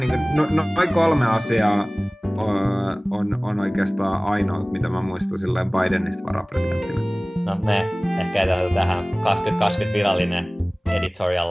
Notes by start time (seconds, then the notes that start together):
Already playing: D#5
0.07 D#2 G3 A#3 D4 D#4 F4 G5
0.35 F5, muted fingered electric bass stroke
0.50 G2
0.77 muted fingered electric bass stroke
0.90 G2 G3 A3 B3 D4 F#4 D5
1.17 B2
1.44 G3 A3 B3 D4 F#4
1.57 G3
1.98 G2
2.12 muted fingered electric bass stroke
2.24 G2 G3 A3 B3 D4 F#4
2.52 muted fingered electric bass stroke
2.65 B2
2.92 muted fingered electric bass stroke
3.05 G3
3.32 B2
3.59 G3 A3 B3 D4 E4
3.74 G3
4.13 G2
4.28 muted fingered electric bass stroke
4.39 G2 G3 A3 B3 D4 F#4
4.67 muted fingered electric bass stroke
4.81 B2
5.08 muted fingered electric bass stroke
5.21 G3
5.48 B2
5.74 G3 A3 B3 D4 F#4 A5
5.90 G3
6.02 F#5
6.29 G2 D5
6.43 muted fingered electric bass stroke
6.54 F2 F3 G3 C4 E4 G4 C5
6.82 A#4, muted fingered electric bass stroke
6.96 A2
7.23 muted fingered electric bass stroke
7.36 F3
7.63 A2 A4
7.91 F3 A3 C4 E4 A4
8.03 F3 G4
8.44 F2 F4
8.58 muted fingered electric bass stroke
8.71 F2 F3 A3 C4 G4 E5
8.99 muted fingered electric bass stroke
9.13 A2 A4
9.39 muted fingered electric bass stroke
9.51 F3
9.69 C5
9.78 A2
10.06 F3 A3 C4 E4 G4
10.19 F3
10.59 F2
10.74 muted fingered electric bass stroke
10.86 F2 F3 A3 C4 E4 A4 E5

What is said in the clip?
niin no, noin kolme asiaa on, on oikeastaan ainoa, mitä mä muistan silleen Bidenista varapresidenttinä. No me ehkä tähän 2020 virallinen editorial